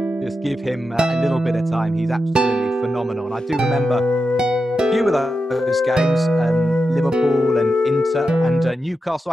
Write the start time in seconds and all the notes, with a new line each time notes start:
Already playing: G3 E4
0.98 E3 E5
2.35 B3 G4 A5
3.53 A5
3.59 B2 B4 G5
4.39 F#5
4.79 B3 G4 A4 E5
5.20 G4
5.59 C5
5.97 E3 B4 D#5
7.12 B3 F#4 A4
8.28 E3 B4
8.66 C5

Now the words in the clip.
just give him uh, a little bit of time. He's absolutely phenomenal." And I do remember a few of those games, um, Liverpool and Inter and uh, Newcastle.